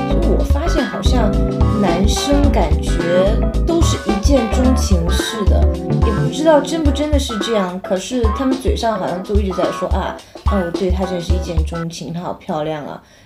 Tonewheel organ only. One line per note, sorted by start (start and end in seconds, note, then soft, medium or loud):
0.00 0.18 C#3 soft
0.00 0.19 G3 soft
0.00 0.19 B3 medium
0.00 0.52 C#4 loud
0.50 0.76 C#5 medium
1.04 1.87 C#3 medium
1.04 1.87 G3 medium
1.04 1.87 B3 medium
1.04 1.22 D#5 loud
1.22 1.63 E5 loud
1.62 1.90 C#5 loud
1.88 2.13 C#3 soft
1.88 2.13 G3 soft
1.88 2.13 B3 medium
1.88 2.03 A4 loud
2.05 2.83 G4 medium
2.71 3.50 C#3 medium
2.71 3.50 G3 soft
2.71 3.50 B3 medium
3.00 3.21 A4 medium
3.21 3.27 D5 medium
3.27 3.93 D#5 loud
3.53 3.78 C#3 soft
3.53 3.79 G3 soft
3.53 3.79 B3 soft
3.91 4.29 C#5 medium
4.28 4.66 C5 medium
4.64 5.02 D5 medium
5.01 5.39 A4 medium
5.38 5.76 C5 medium
5.47 6.82 E3 medium
5.47 6.82 F#3 medium
5.47 6.82 C4 medium
5.75 6.03 F#4 medium
6.03 6.31 A4 medium
6.31 6.82 F#4 medium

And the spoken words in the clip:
其实我发现好像男生感觉都是一见钟情似的，也不知道真不真的是这样。可是他们嘴上好像就一直在说啊，啊我对她真是一见钟情，她好漂亮啊。